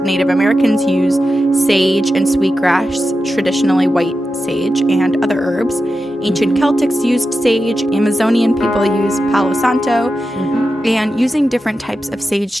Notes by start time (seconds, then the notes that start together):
Already playing: C2 C#4 F4 G#4 C5
8.60 G#3
11.24 C#2 C#3 C#4
11.84 G#4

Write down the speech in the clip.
Native Americans use sage and sweetgrass, traditionally white sage, and other herbs. Ancient mm-hmm. Celtics used sage. Amazonian people use Palo Santo. Mm-hmm. And using different types of sage